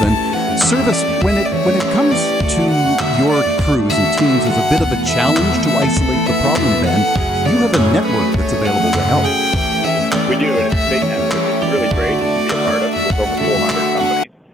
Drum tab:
CP |--x---x-|--x---x-|--x---x-|--x---x-|
BD |o---o---|o---o---|o---o---|o---o---|

CP |--x---x-|--x---x-|
BD |o---o---|o---o---|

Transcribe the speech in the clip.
And service, when it when it comes to your crews and teams, is a bit of a challenge to isolate the problem. Ben, you have a network that's available to help. We do, and it's a big network. It's really great to be a part of. There's over 400 companies